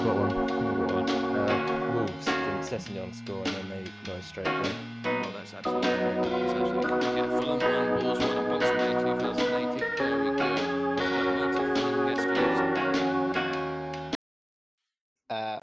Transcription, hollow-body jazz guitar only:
1.48 2.23 D#3 medium
1.48 2.23 A#3 medium
1.48 2.24 C#4 medium
1.48 2.24 F#4 medium
2.26 2.63 D#3 medium
2.26 2.63 A#3 medium
2.26 2.64 C#4 medium
2.26 2.64 F#4 medium
4.45 4.62 D#3 medium
4.45 4.62 A#3 medium
4.45 4.63 C#4 medium
4.45 4.62 F#4 medium
5.04 5.21 F#3 soft
5.04 5.22 B3 medium
5.04 5.22 D#4 medium
5.83 6.19 F#3 medium
5.83 6.20 B3 medium
5.83 6.20 D#4 medium
7.61 8.52 F#3 medium
7.61 8.52 B3 medium
7.61 8.53 D#4 medium
8.60 9.35 F#3 medium
8.60 9.35 B3 medium
8.60 9.35 D#4 medium
10.39 10.56 D#3 medium
10.39 10.56 A#3 medium
10.39 10.56 C#4 medium
10.39 10.56 F#4 medium
12.36 12.72 E3 medium
12.36 12.72 B3 medium
12.36 12.72 D4 medium
12.36 12.72 G4 medium
12.76 13.27 D#3 medium
12.76 13.27 A#3 medium
12.76 13.27 C#4 medium
12.76 13.27 F#4 medium
13.35 14.09 D#3 medium
13.35 14.09 A#3 medium
13.35 14.09 C#4 medium
13.35 14.10 F#4 medium

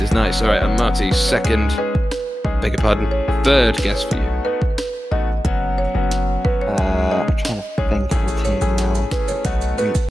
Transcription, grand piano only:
0.11 0.57 F#3 loud
0.11 0.57 B3 medium
0.11 0.57 C#4 medium
0.11 0.58 F#4 loud
0.61 1.07 F#3 medium
0.61 1.07 B3 medium
0.61 1.07 C#4 medium
0.61 1.08 F#4 medium
1.11 1.42 F#3 medium
1.11 1.42 B3 medium
1.11 1.42 C#4 medium
1.11 1.42 F#4 medium
1.44 1.75 G#3 loud
1.44 1.75 C#4 medium
1.44 1.75 D#4 medium
1.44 1.76 G#4 loud
1.78 1.94 G#3 medium
1.78 1.94 C#4 medium
1.78 1.94 D#4 medium
1.78 1.94 G#4 medium
2.44 2.60 G#3 medium
2.44 2.60 C#4 medium
2.44 2.60 D#4 medium
2.44 2.61 G#4 medium
2.78 3.24 A3 medium
2.78 3.24 C#4 medium
2.78 3.24 E4 medium
2.78 3.24 G#4 loud
3.28 3.74 A3 medium
3.28 3.74 C#4 medium
3.28 3.74 E4 medium
3.28 3.74 G#4 medium
3.78 4.09 A3 medium
3.78 4.09 C#4 medium
3.78 4.09 E4 medium
3.78 4.09 G#4 medium
4.11 4.42 A3 loud
4.11 4.42 B3 medium
4.11 4.42 D#4 medium
4.11 4.42 F#4 loud
4.45 4.60 A3 medium
4.45 4.60 B3 medium
4.45 4.61 D#4 medium
4.45 4.61 F#4 medium
5.11 5.27 A3 medium
5.11 5.27 B3 medium
5.11 5.27 D#4 medium
5.11 5.27 F#4 medium
5.45 5.91 F#3 medium
5.45 5.91 B3 medium
5.45 5.91 C#4 medium
5.45 5.91 F#4 loud
5.94 6.41 F#3 medium
5.94 6.41 B3 medium
5.94 6.41 C#4 medium
5.94 6.41 F#4 medium
6.44 6.75 F#3 medium
6.44 6.75 B3 medium
6.44 6.75 C#4 medium
6.44 6.76 F#4 medium
6.78 7.09 G#3 medium
6.78 7.09 C#4 medium
6.78 7.09 D#4 medium
6.78 7.09 G#4 loud
7.11 7.27 G#3 medium
7.11 7.27 C#4 medium
7.11 7.27 D#4 medium
7.11 7.27 G#4 medium
7.78 7.94 G#3 medium
7.78 7.94 C#4 medium
7.78 7.94 D#4 medium
7.78 7.94 G#4 medium
8.11 8.57 A3 medium
8.11 8.57 C#4 medium
8.11 8.58 E4 medium
8.11 8.58 G#4 loud
8.61 9.07 A3 medium
8.61 9.07 C#4 medium
8.61 9.08 E4 medium
8.61 9.08 G#4 medium
9.11 9.42 A3 medium
9.11 9.42 C#4 medium
9.11 9.42 E4 medium
9.11 9.42 G#4 medium
9.45 9.75 A3 loud
9.45 9.75 B3 medium
9.45 9.76 D#4 medium
9.45 9.76 F#4 loud
9.78 9.94 A3 medium
9.78 9.94 B3 medium
9.78 9.94 D#4 medium
9.78 9.94 F#4 medium

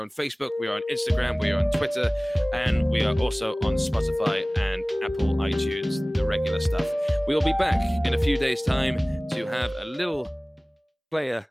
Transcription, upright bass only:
1.10 1.56 D#2 medium
2.55 muted upright bass stroke soft
2.66 3.13 D2 medium
3.62 4.09 D#2 medium
5.08 muted upright bass stroke soft
5.20 5.67 D2 medium
6.15 6.62 D#2 medium
7.60 muted upright bass stroke soft
7.71 8.18 D2 medium
8.68 9.14 D#2 medium
10.12 muted upright bass stroke soft
10.25 10.72 D2 medium

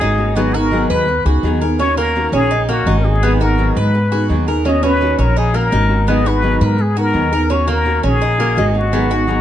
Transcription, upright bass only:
0.01 0.84 G#1 medium
0.90 1.23 D#2 loud
1.25 1.42 C#2 medium
1.43 2.27 D#2 medium
2.32 2.82 A#1 loud
2.86 3.70 G#1 medium
3.76 4.26 G#2 loud
4.30 5.13 D#2 medium
5.18 5.68 A#1 loud
5.72 6.55 G#1 medium
6.61 7.11 G#2 medium
7.14 7.98 D#2 medium
8.04 8.54 A#1 loud
8.57 9.41 G#1 medium

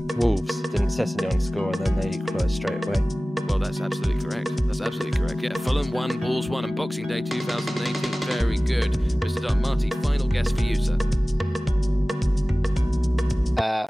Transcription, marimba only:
0.10 0.46 D#3 medium
0.10 0.46 A#3 medium
0.10 0.46 B3 medium
0.10 0.47 F#4 medium
0.49 0.75 D#3 medium
0.49 0.75 A#3 medium
0.49 0.75 B3 medium
0.49 0.75 F#4 medium
0.76 0.98 E3 medium
0.76 0.98 G#3 medium
0.76 0.98 B3 medium
0.76 0.98 F#4 medium
1.19 1.55 E3 medium
1.19 1.55 G#3 medium
1.19 1.56 B3 medium
1.19 1.56 F#4 medium
1.58 1.84 E3 medium
1.58 1.84 G#3 medium
1.58 1.84 A#3 medium
1.58 1.84 D#4 medium
1.58 1.84 F#4 medium
1.85 2.24 E3 medium
1.85 2.24 G#3 medium
1.85 2.24 A#3 medium
1.85 2.24 D#4 medium
1.85 2.24 F#4 loud
2.28 2.64 E3 medium
2.28 2.64 G#3 medium
2.28 2.65 A#3 medium
2.28 2.65 D#4 medium
2.28 2.65 F#4 medium
2.67 2.93 E3 medium
2.67 2.93 G#3 medium
2.67 2.93 A#3 medium
2.67 2.93 D#4 medium
2.67 2.93 F#4 medium
2.94 3.16 D3 medium
2.94 3.16 G3 medium
2.94 3.16 B3 medium
2.94 3.16 F#4 medium
3.37 3.73 D3 medium
3.37 3.74 G3 medium
3.37 3.74 B3 medium
3.37 3.74 F#4 medium
3.76 4.02 D3 medium
3.76 4.02 G3 medium
3.76 4.02 B3 medium
3.76 4.02 F#4 medium
4.04 4.42 D#3 medium
4.04 4.42 A#3 medium
4.04 4.43 B3 medium
4.04 4.43 F#4 loud
4.46 4.83 D#3 medium
4.46 4.83 A#3 medium
4.46 4.83 B3 medium
4.46 4.83 F#4 medium
4.85 5.11 D#3 medium
4.85 5.11 A#3 medium
4.85 5.11 B3 medium
4.85 5.11 F#4 medium
5.13 5.34 E3 medium
5.13 5.34 G#3 medium
5.13 5.34 B3 medium
5.13 5.34 F#4 medium
5.55 5.92 E3 medium
5.55 5.92 G#3 medium
5.55 5.92 B3 medium
5.55 5.92 F#4 medium
5.95 6.20 E3 medium
5.95 6.20 G#3 medium
5.95 6.20 A#3 medium
5.95 6.20 D#4 medium
5.95 6.20 F#4 medium
6.22 6.60 E3 medium
6.22 6.61 G#3 medium
6.22 6.61 A#3 medium
6.22 6.61 D#4 medium
6.22 6.61 F#4 loud
6.64 7.01 E3 medium
6.64 7.01 G#3 medium
6.64 7.01 A#3 medium
6.64 7.01 D#4 medium
6.64 7.01 F#4 medium
7.04 7.29 E3 medium
7.04 7.29 G#3 medium
7.04 7.29 A#3 medium
7.04 7.29 D#4 medium
7.04 7.29 F#4 medium
7.31 7.52 D3 medium
7.31 7.52 G3 medium
7.31 7.52 B3 medium
7.31 7.52 F#4 medium
7.73 8.10 D3 medium
7.73 8.10 G3 medium
7.73 8.10 B3 medium
7.73 8.10 F#4 medium
8.12 8.38 D3 medium
8.12 8.38 G3 medium
8.12 8.38 B3 medium
8.12 8.38 F#4 medium
8.40 8.79 D#3 medium
8.40 8.79 A#3 medium
8.40 8.79 B3 medium
8.40 8.79 F#4 loud
8.82 9.19 D#3 medium
8.82 9.19 A#3 medium
8.82 9.19 B3 medium
8.82 9.19 F#4 medium
9.22 9.47 D#3 medium
9.22 9.47 A#3 medium
9.22 9.47 B3 medium
9.22 9.47 F#4 medium
9.49 9.70 E3 medium
9.49 9.70 G#3 medium
9.49 9.70 B3 medium
9.49 9.71 F#4 loud
9.91 10.28 E3 medium
9.91 10.28 G#3 medium
9.91 10.28 B3 medium
9.91 10.28 F#4 medium
10.31 10.56 D#3 medium
10.31 10.56 G#3 medium
10.31 10.56 A#3 medium
10.31 10.57 F#4 medium
10.58 10.97 D#3 medium
10.58 10.97 G#3 medium
10.58 10.97 A#3 medium
10.58 10.97 F#4 loud
11.00 11.37 D#3 medium
11.00 11.37 G#3 medium
11.00 11.37 A#3 medium
11.00 11.37 F#4 medium
11.40 11.65 D#3 medium
11.40 11.65 G#3 medium
11.40 11.66 A#3 medium
11.40 11.66 F#4 medium
11.67 11.89 D3 medium
11.67 11.89 G3 medium
11.67 11.89 B3 medium
11.67 11.89 F#4 loud
12.10 12.46 D3 medium
12.10 12.46 G3 medium
12.10 12.46 B3 medium
12.10 12.47 F#4 medium
12.49 12.74 D3 medium
12.49 12.75 G3 medium
12.49 12.75 B3 medium
12.49 12.75 F#4 medium
12.76 13.15 D#3 medium
12.76 13.15 A#3 medium
12.76 13.15 B3 medium
12.76 13.15 F#4 loud
13.19 13.55 D#3 medium
13.19 13.55 A#3 medium
13.19 13.56 B3 medium
13.19 13.56 F#4 medium
13.58 13.61 D#3 medium
13.58 13.61 A#3 medium

